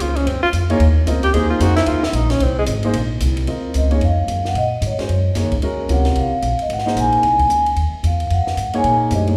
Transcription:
0.00 C#2 F4, hi-hat pedal, ride
0.16 C#4, ride
0.26 F#2 C4, ride
0.42 F4, muted upright bass stroke
0.53 F2, hi-hat pedal, ride
0.70 A#3 D#4 G#4 C#5, ride
0.80 D#2, ride
1.06 C#2 C4 F4 A#4 D#5, hi-hat pedal, ride
1.23 G4, ride
1.33 D#2 A#3 D#4 G#4 C5, ride
1.50 F4
1.60 F2 A#3 D#4 F#4 G#4 C5, hi-hat pedal, ride
1.76 E4, snare, ride
1.86 D#2 F4, ride
2.03 E4, snare
2.13 A#1 D#4, hi-hat pedal, ride
2.30 C#4, snare, ride
2.40 C2 C4, ride
2.59 G#3
2.66 G#1, hi-hat pedal, ride
2.83 A#3 D#4 G#4 C5, ride
2.93 A#1, ride
3.20 C2, hi-hat pedal, ride
3.37 ride
3.47 D#2 C4 F4 A#4 D#5, ride
3.74 C#2 D#5, hi-hat pedal, ride
3.90 A#3 D#4 G#4 C#5, ride
4.01 F2 F5, ride
4.27 F#2, hi-hat pedal, ride
4.45 F#5, snare
4.54 A#2 D#5, ride
4.81 G#2, hi-hat pedal, ride
4.86 C#5
4.98 G#3 C#4 F#4 C5, muted upright bass stroke, snare, ride
5.09 F#2, ride
5.35 F2 A#3 D#4 G#4 C#5, snare, hi-hat pedal, ride
5.44 D#2
5.52 C#2, kick, ride
5.62 D#2 G#3 C#4 F#4 A#4, ride
5.88 C#2 C3 F4 A#4 C#5, hi-hat pedal, ride
5.92 F#5
6.05 snare, ride
6.15 C2 F5, ride
6.32 muted upright bass stroke
6.42 A#1, hi-hat pedal, ride
6.59 D#5, ride
6.69 G#1, ride
6.73 F#5
6.79 snare
6.86 A#3 D#4 G#4 C5, snare
6.96 A#1, hi-hat pedal, ride
7.00 G#5
7.12 ride
7.22 C2, ride
7.39 kick, ride
7.49 C#2, hi-hat pedal, ride
7.66 ride
7.76 D#2, ride
7.93 muted upright bass stroke
8.03 E2 F5, hi-hat pedal, ride
8.20 ride
8.27 F2 F5, ride
8.33 F#5
8.47 muted upright bass stroke, snare
8.57 G#2, hi-hat pedal, ride
8.73 A#3 D#4 G#4 C#5, ride
8.78 G#5
8.84 A#2, ride
9.11 F#2 A3 D4 G4 C5 D#5, hi-hat pedal, ride
9.27 A#3 D#4 G#4 C#5, ride

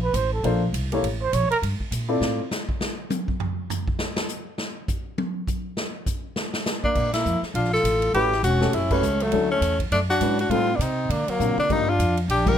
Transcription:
Already playing: A#1
0.03 B4
0.13 A1 C5, hi-hat pedal, ride
0.33 A4
0.44 A#1 A#3 D4 F4 A4 C5, ride
0.73 C2, hi-hat pedal, ride
0.92 A#3 E4 G4 A4 C#5, ride
1.03 A1, ride
1.22 C5
1.33 A#1 C#5, hi-hat pedal, ride
1.50 A#4, muted upright bass stroke, ride
1.62 G2, ride
1.80 muted upright bass stroke, kick
1.91 A#2, hi-hat pedal, ride
2.08 C4 E4 F4 A4 D5
2.21 A2, snare
2.51 snare, hi-hat pedal
2.69 kick
2.81 snare
3.10 hi-hat pedal, high tom
3.28 kick
3.40 floor tom
3.70 floor tom, hi-hat pedal
3.88 kick
3.99 snare
4.16 snare
4.29 hi-hat pedal
4.58 snare
4.88 kick, hi-hat pedal
5.18 high tom
5.48 kick, hi-hat pedal
5.77 snare
6.06 kick, hi-hat pedal
6.36 snare
6.54 snare
6.66 snare, hi-hat pedal
6.84 A#3 D4, kick
6.95 A#2, kick, crash
7.13 A#3 E4, snare, ride
7.25 F2, hi-hat pedal
7.42 muted upright bass stroke, snare
7.54 A#1 D4 F4, ride
7.64 snare
7.73 F4 A4, snare
7.83 A1, hi-hat pedal, ride
8.02 ride
8.14 A1 A3 C#4 E4 F#4 G4 B4, ride
8.32 snare
8.43 E1 C#4 F#4, hi-hat pedal, ride
8.60 A3 C#4 F#4 G4 A4, snare
8.73 F#1 C#4 E4, ride
8.91 A3 C#4 F#4 G4 B4, kick, crash
9.02 C#2, hi-hat pedal
9.20 F#3 A3, ride
9.32 D2 F#3 C#4 D4 E4 A4, ride
9.51 A3 C#4
9.61 E2, hi-hat pedal, ride
9.79 kick, ride
9.91 F#2 A3 D4, ride
10.09 D4 F#4, snare
10.20 G#2 F#3 C#4 D4 E4 B4, hi-hat pedal, ride
10.39 D4 F#4, ride
10.49 A2 G3 A3 C4 D#4 F4 A4, ride
10.75 C3 B3 D4
10.80 C4 D#4, hi-hat pedal, ride
11.09 D3 A#3 D4, ride
11.28 F#3 A#3, muted upright bass stroke, ride
11.39 A#2 F3 A#3 C4 D4 F4, hi-hat pedal, mid tom
11.57 A#3 D4, muted upright bass stroke, mid tom
11.69 G2 F3 G3 A#3 D4 D#4 G4, kick, crash
11.89 D4 F4
11.99 F2, hi-hat pedal, ride
12.17 ride
12.28 A#1 D4 G4, ride
12.46 F3 G3 A#3 D4 G4 A#4, kick, crash

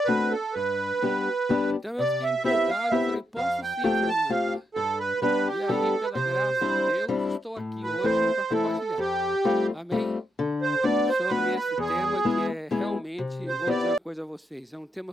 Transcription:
0.05 A3 C4 D4 F#4 B4
0.31 A4
0.54 G2 B4
1.02 G3 B3 D4 G4
1.49 G3 B3 D4 G4
1.99 C3 D5
2.23 E5
2.44 B3 C4 E4 G4 E5
2.69 F5
2.91 B3 C4 E4 G4 E5
3.37 F2 F5
3.63 G5
3.84 A3 C4 F4 G4 G5
4.09 A5
4.29 A3 C4 F4 G4 F5
4.75 G2 A4
4.99 B4
5.22 G3 B3 D4 G4 B4
5.47 G4
5.68 G3 B3 D4 G4 A4
6.04 B4
6.14 C3 C5
6.61 G3 C4 D4 E4
7.09 G3 C4 D4 E4
7.57 A2
7.83 B4
8.04 E3 A3 C4 E4 C5
8.51 E3 A3 C4 E4 A4
8.78 A4
8.98 F2 G4
9.45 G3 A3 C4 F4
9.91 G3 A3 C4 F4
10.39 D3
10.62 C5
10.83 A3 B3 D4 F#4 D5
11.09 C5
11.29 A3 B3 D4 F#4 B4
11.56 B4
11.78 E2 G#4
12.25 G#3 B3 E4 G#4
12.71 G#3 B3 E4 G#4
13.18 C3
13.48 C5
13.67 B3 C4 E4 G4 D5

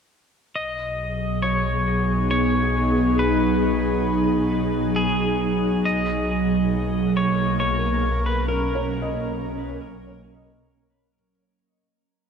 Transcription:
0.54 B1 F#3 D#5
0.87 G#4
1.12 B3
1.42 C#5
1.55 D#4
2.31 C#5
3.19 B4
4.96 G#4
5.85 B1 D#5
6.28 A#3
6.93 A#4
7.17 C#5
7.60 C#5
7.76 C#4
8.26 B4
8.48 A#4
8.75 C#5
9.02 D#5

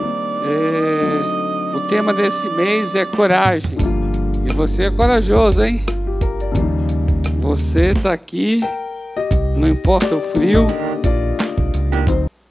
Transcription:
Already playing: A#3 C4 D4 D#4 D5
0.00 D#3 G3 A#3 C4
0.04 D#4
0.72 D#5
1.00 D3 F#3
1.05 A3 C4
1.10 D#4
1.74 D5
3.13 snare
3.30 high tom
3.45 mid tom
3.64 floor tom
3.76 D3 F3, kick
3.80 G1 G3 A#3, closed hi-hat
3.85 F4
4.14 closed hi-hat
4.34 closed hi-hat
4.49 cross-stick, closed hi-hat
4.83 closed hi-hat
5.02 kick
5.18 closed hi-hat
5.36 kick
5.52 kick, closed hi-hat
5.71 closed hi-hat
5.87 F4, cross-stick, closed hi-hat
6.07 G4
6.21 A#4, kick, closed hi-hat
6.40 D5, closed hi-hat
6.52 C#3 F3, kick, closed hi-hat
6.56 D#2 G3 A#3
6.62 D#4
6.89 closed hi-hat
7.08 kick, closed hi-hat
7.24 cross-stick, closed hi-hat
7.59 closed hi-hat
7.78 kick
7.93 kick, snare
8.62 A#4 G5
9.17 G4 D#5
9.31 C2, kick, closed hi-hat
9.66 closed hi-hat
9.85 muted fingered electric bass stroke, kick, closed hi-hat
10.00 G4 D5, snare, clap, closed hi-hat
10.34 D3 D#3 A#3, muted fingered electric bass stroke, closed hi-hat
10.54 A#1 G4 D#5, kick
10.69 D#3 A#3 D4 G4, closed hi-hat
11.04 A#1 F4 D5, kick, closed hi-hat
11.40 snare, clap, closed hi-hat
11.58 C2, kick
11.74 C#2, closed hi-hat
11.92 D#3 A#3 D4 G4, closed hi-hat
12.07 D2 F#3 C4 D#4 C5, kick, closed hi-hat

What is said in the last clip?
é, o tema desse mês é coragem. E você é corajoso, hein? Você está aqui, não importa o frio.